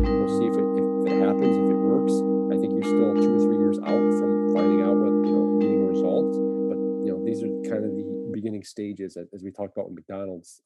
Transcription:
X:1
M:4/4
L:1/8
Q:"Swing 16ths" 1/4=86
K:Cm
V:1 name="Vibraphone"
[G,CEB]3 [G,CEB] [G,CEB]4 | [A,DFB] [A,DFB] z [A,DFB]2 [A,DFB]2 [A,DFB] | [G,CEB]8 |]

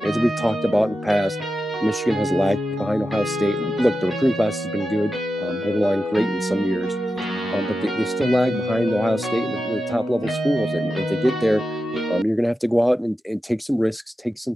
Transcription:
X:1
M:6/8
L:1/8
Q:3/8=59
K:B
V:1 name="Electric slide guitar"
d2 z B A2 | G2 z G2 B | c3 B3 | A3 [FA]2 A |
B3 c2 z | d2 B F2 A |]
V:2 name="Clean electric guitar"
D, A, F2 D F | C, G, G E, C G | E, B, G B, E G | F, A, F A, C F |
B,, B, D F D B, | D, A, D F D A, |]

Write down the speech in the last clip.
As we've talked about in the past, Michigan has lagged behind Ohio State. And look, the recruiting class has been good, um, borderline great in some years, um, but they, they still lag behind Ohio State and the, the top level schools. And, and to get there, um, you're going to have to go out and, and take some risks, take some